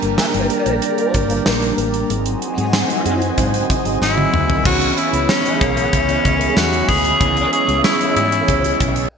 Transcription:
Already playing: G3 A#3 D4 G4 A#4 D5 A#5
0.02 G1 G3 A#3 D4 A#4, closed hi-hat
0.18 snare, tambourine
0.34 G1, closed hi-hat
0.50 G3 A#3 D4 A#4, closed hi-hat
0.66 A#1, closed hi-hat
0.82 closed hi-hat
0.98 closed hi-hat
1.14 G1, kick, closed hi-hat
1.29 G3 A#3 D4 A#4, closed hi-hat
1.46 A#1, snare, tambourine
1.61 G3 A#3 D4 A#4, closed hi-hat
1.78 A1, closed hi-hat
1.94 closed hi-hat
2.09 G#1 F#3 C4 D#4 F#4 G#4 C5 D#5 G#5, closed hi-hat
2.26 closed hi-hat
2.42 closed hi-hat
2.57 G#2 F#3 C4 D#4 G#4, closed hi-hat
2.73 snare, tambourine
2.90 closed hi-hat
3.05 F#2 F#3 C4 D#4 G#4, closed hi-hat
3.22 closed hi-hat
3.38 G#2, kick, closed hi-hat
3.54 closed hi-hat
3.70 kick, closed hi-hat
3.85 G#1 F#3 C4 D#4 G#4, closed hi-hat
4.01 G#1 E4, snare
4.17 F#3 C4 G#4 D#5, high tom
4.33 D2, mid tom
4.50 floor tom
4.64 C#2 C#3 E3 G#3 B3 C#4 E4 F#4 G#4 C#5 E5 B5, kick, crash
4.69 C#4
4.81 closed hi-hat
4.98 E4, closed hi-hat
5.13 C#2 B3 C#4 E4 G#4 C#5, closed hi-hat
5.29 C#4, snare, tambourine
5.46 closed hi-hat
5.61 B1 C#4, kick, closed hi-hat
5.77 closed hi-hat
5.91 C#2 C#3 G#3, kick, closed hi-hat
5.97 C#4
6.08 B3 C#4 E4 G#4 C#5, closed hi-hat
6.25 C#2, kick, closed hi-hat
6.41 closed hi-hat
6.56 E2 F#4, snare, tambourine
6.73 closed hi-hat
6.88 D2 G#4, kick, open hi-hat
7.05 closed hi-hat
7.20 C#2 C#3 G#3 B3 C#4 E4 G#4 C#5 C#6, kick, closed hi-hat
7.37 closed hi-hat
7.53 G#4, closed hi-hat
7.68 C#2 B3 C#4 E4 G#4 C#5, closed hi-hat
7.84 E4, snare, tambourine
8.01 closed hi-hat
8.16 G#2 G#3 C#4 E4, closed hi-hat
8.32 closed hi-hat
8.47 C#2 C#3 G#3 C#4, kick, closed hi-hat
8.64 closed hi-hat
8.80 B1, kick, closed hi-hat
8.96 closed hi-hat

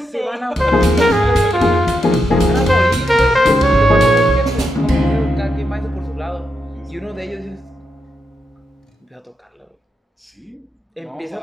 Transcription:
0.56 C#2, ride
0.60 C5
0.72 F3 A#3 D#4 G#4
0.82 D#2, hi-hat pedal, ride
0.97 A#4, snare, ride
1.09 G#2 G#4, snare
1.24 kick
1.35 G2, hi-hat pedal, ride
1.50 F4, ride
1.61 F2 F3 A#3 D#4 G#4, ride
1.87 D#2, hi-hat pedal, ride
2.03 F3 A#3 D#4 G#4, ride
2.13 C2, ride
2.22 G#1
2.30 F1 F3 A#3 D#4 G#4
2.40 C#2, hi-hat pedal, ride
2.55 snare, ride
2.66 F2 C5, ride
2.92 C#2, hi-hat pedal, ride
3.07 A#4, ride
3.18 C2, ride
3.34 C5, muted upright bass stroke
3.45 C#2 D#3 G#3 C#4 G4, hi-hat pedal, ride
3.55 C5
3.61 C#5, kick, ride
3.72 G#1
3.90 F3 A#3 D#4 G#4
4.00 A#1, hi-hat pedal, ride
4.17 ride
4.28 C2
4.46 snare
4.58 D#2, snare, hi-hat pedal
4.75 C#3, mid tom
4.83 G#3
4.88 C#2 C4, kick, crash
4.96 D#4
5.02 F4, cymbal swell

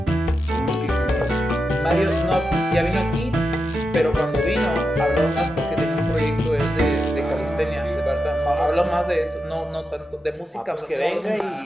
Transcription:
0.06 E2 E3 E4 E5, high bongo, high conga, short guiro
0.27 D2, high bongo, high conga, long guiro
0.48 A3 A4 A5, high conga
0.57 A1
0.68 F#4 A4, high bongo, high conga, short guiro
0.88 C#2 D4 G4 B4 D5 D6, high bongo, high conga, short guiro
1.08 B1 A4 C#5, high bongo, high conga, long guiro
1.18 B1
1.29 A3 F#4 A4 B4 A5, high bongo, high conga
1.49 D4 D5 D6, high bongo, low bongo, high conga, short guiro
1.70 G4 B4, high bongo, high conga, short guiro
1.90 E2 E3 E4 B4 D5 E5, high bongo, high conga, long guiro
2.10 C#5 E5, high conga
2.21 B1
2.31 G3 G4 E5 G5, high bongo, high conga, short guiro
2.51 E3 E4 E5, high bongo, high conga, short guiro
2.71 A1, high bongo, high conga, long guiro
2.82 A1
2.93 A3 A4 A5, high bongo, high conga
3.13 high bongo, low bongo, high conga, short guiro
3.33 E3 E4 E5, high bongo, high conga, short guiro
3.53 D2, high bongo, high conga, long guiro, claves
3.74 A3 A4 A5, high conga
3.83 A1
3.94 F#4 A4, high bongo, high conga, short guiro, claves
4.14 D3 D4 G4 B4 D5 D6, high bongo, high conga, short guiro
4.34 B1 A4 C#5, high bongo, high conga, long guiro
4.44 B1
4.55 A3 F#4 A4 B4 A5, high bongo, high conga
4.75 D4 D5 D6, high bongo, low bongo, high conga, short guiro, claves
4.96 A4 C#5, high bongo, high conga, short guiro
5.16 E2 E3 E4 B4 D5 E5, high bongo, high conga, long guiro
5.37 E5 G5, high conga, claves
5.46 B1
5.57 G3 G4 B4 E5 G5, high bongo, high conga, short guiro
5.77 E3 E4 E5, high bongo, high conga, short guiro
5.97 A1, high bongo, high conga, long guiro
6.07 A1
6.18 A3 A4 A5, high bongo, high conga, claves
6.38 high bongo, low bongo, high conga, short guiro
6.58 E3 E4 E5, high bongo, high conga, short guiro
6.79 D2 D3 A3 D4 E4 F#4 A4 D5, low bongo, low conga, long guiro, claves

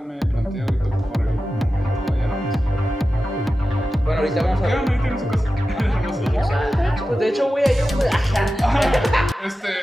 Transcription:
0.22 G2 D4, kick
0.34 A2
0.45 G3 G4
0.55 G2 F5
0.66 G2 C5, kick
0.80 G2
0.91 G2
1.03 G1
1.15 G2, kick
1.27 A2
1.38 G3
1.50 G2
1.61 G2, kick
1.73 G2
1.85 G2
1.96 G1
2.08 G2, kick
2.20 A2
2.31 G3
2.43 G2
2.54 G2, kick
2.66 G2
2.78 G2
2.89 G1
3.01 G2, kick
3.13 A2
3.24 G3
3.36 G2
3.47 G2, kick
3.59 G2
3.71 G2
3.82 G1
3.94 G2, kick
4.06 A2
4.17 G3
4.29 G2
4.40 G2, kick
4.52 G2
4.64 G2
4.75 G1
4.87 G2, kick
4.99 A2
5.10 G3
5.22 G2
5.33 G2, kick
5.45 G2
5.57 G2
5.68 G1
5.80 G2, kick
5.92 A2
6.03 G3
6.15 G2
6.26 G2, kick
6.38 G2
6.50 G2
6.61 G1
6.73 G2, kick
6.85 A2
6.96 G3
7.08 G2
7.66 G2, kick, closed hi-hat, crash
7.78 A2
7.89 G1 G3, open hi-hat
8.01 G2, cross-stick, closed hi-hat
8.12 G2, kick, clap, closed hi-hat
8.24 G2, closed hi-hat
8.35 G1 G2 G4, open hi-hat
8.47 G1, closed hi-hat
8.59 G2, kick, closed hi-hat
8.71 A2
8.82 G1 G3 F4, open hi-hat
8.94 G2, closed hi-hat
9.05 G2, kick, clap, closed hi-hat
9.17 G2
9.29 G1 G2, open hi-hat

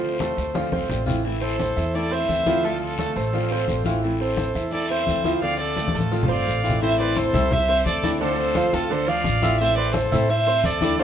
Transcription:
Already playing: D2 D3 F3 A3 C4 F4 C5
0.03 high conga
0.19 D3 A3 C4 F4 A4, high conga, short guiro
0.37 D2, muted nylon-string guitar stroke, high conga, short guiro
0.54 D3 F3 A3 C4 F4, high conga, long guiro
0.72 B1 C4 C5, high conga
0.89 A1 D3 A3 C4 F4, low conga, short guiro
1.06 E3 A3 C4 E4 F4, low conga, short guiro
1.24 E3 A3 C4 E4, high conga, long guiro
1.41 C4 A4 C5, high conga
1.59 E3 A3 C4 E4, high conga, short guiro
1.76 E2 E4 E5, muted nylon-string guitar stroke, short guiro
1.94 E3 A3 C4 E4 A4 D5, high conga, long guiro
2.11 C4 C5 E5, high conga
2.29 D2 E3 A3 C4 E4, high conga, short guiro
2.46 F3 A3 C4 E4 F4, high conga, short guiro
2.63 D3 F3 A3 C4 F4 A4, high conga, long guiro
2.81 F4 A4, high conga
2.98 D3 A3 C4 F4 A4, high conga, short guiro
3.15 A1 A4 C5, muted nylon-string guitar stroke, high conga, short guiro
3.33 D3 F3 A3 C4 F4, high conga, long guiro
3.51 C4 C5, high conga
3.68 A1 D3 A3 C4 F4, high conga, short guiro
3.85 E3 A3 C4 E4 F4, high conga, short guiro
4.02 E3 A3 C4 E4, high conga, long guiro
4.20 C4 A4 C5, high conga
4.37 E3 A3 C4 E4, high conga, short guiro
4.54 E2 E4 E5, muted nylon-string guitar stroke, short guiro
4.71 E3 A3 C4 E4 A4 D5, high conga, long guiro
4.90 C4 C5 E5, high conga
5.07 D2 E3 A3 C4 E4, high conga, short guiro
5.24 F3 A3 C4 E4 F4, high conga, short guiro
5.42 D3 F3 A3 C4 F4 D5 F5, high conga, long guiro
5.60 A4 D5, high conga
5.76 D3 A3 C4 F4 A4, high conga, short guiro
5.88 high conga
5.93 A1 F4 A4, muted nylon-string guitar stroke, short guiro
6.00 high conga
6.11 D3 F3 A3 C4 F4, long guiro
6.23 low conga
6.28 G1 C4 C5 D5 F5
6.46 A1 D3 A3 C4 F4, short guiro
6.64 E3 A3 C4 E4 F4, short guiro
6.70 low conga
6.81 E3 A3 C4 E4 C5 E5, high conga, long guiro
6.99 C4 B4 C5 D5 C6, high conga
7.16 A4 C5, high conga, short guiro
7.33 C2 A3 C4 E4 E5 E6, low conga, short guiro
7.51 C5 E5, muted nylon-string guitar stroke, high conga, low conga, long guiro
7.68 C4 C5 C6, high conga
7.86 D2 A4 D5, high conga, short guiro
8.03 A3 C4 D4 E4 D5 D6, high conga, short guiro
8.20 D3 A3 C4 D4 F4 A4 C5 D5, high conga, long guiro
8.38 A4 C5, high conga
8.55 F3 F4 F5, high conga, short guiro
8.73 D2 A3 C4 F4 A4, high conga, short guiro
8.90 D3 D4 A4 C5 D5, muted nylon-string guitar stroke, high conga, long guiro
9.07 F3 F4 D5 F5, high conga
9.24 A1, high conga, short guiro
9.42 A3 C4 E4 F4 E5 E6, high conga, short guiro
9.59 E3 A3 C4 E4 C5 E5, high conga, long guiro
9.77 C4 B4 C5 D5 C6, high conga
9.94 A4 C5, high conga, short guiro
10.11 A2 A3 C4 E4 E5 E6, low conga, short guiro
10.29 C5 E5, muted nylon-string guitar stroke, high conga, long guiro
10.46 C4 C5 C6, high conga
10.64 D2 A4 D5, high conga, short guiro
10.81 A3 C4 D4 E4 D5 D6, high conga, short guiro
10.98 D3 A3 D4 C5 D5, high conga, long guiro

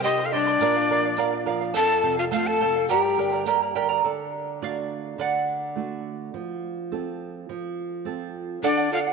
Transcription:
Already playing: C3
0.03 D#4 G4 C5 D#5 G5 C6, shaker
0.19 C5 D#5 C6
0.24 A4 F5
0.32 G3 D4 G4 C5 D5 D#5 G5 C6
0.47 C5 D#5 C6
0.60 A#2 A#4 D5 F5, shaker
0.76 D5 F5
0.90 F3 A#4 D5 F5
1.05 D5 F5
1.17 D4 A#4 D5 F5, shaker
1.31 D5 F5
1.46 F3 A#4 D5 F5
1.61 D5 F5
1.74 F2 A4 C5 F5 A5, shaker
1.89 C5 F5
2.03 C3 A4 C5 F5
2.17 F4 C5 F5
2.31 A3 F4 A4 C5 F5, shaker
2.46 A4 C5 F5 A5
2.60 C3 A4 C5 F5
2.76 C5 F5
2.88 G2 G4 A#4 D5 G5 A#5, shaker
3.03 A#4 D5 A#5
3.17 D3 A#4 D5 G5 A#5
3.32 A#4 D5 A#5
3.46 A#3 G4 A#4 D5 G5 A#5, shaker
3.62 A#4 D5 A#5
3.75 D3 G4 A#4 D5 G5 A#5
3.89 A#4 D5 A#5
4.04 D3 A4 D5
4.62 A3 D4 F#4 D5 F5
5.18 D3 D5 F#5
5.76 A3 D4 F#4
6.34 F3
6.92 C4 F4 A4
7.49 F3
8.05 C4 F4 A4
8.63 D3 D4 A4 D5 F#5, shaker
8.77 D5 F#5
8.92 F4 A4 D5 F5 F#5
9.07 D5 F#5

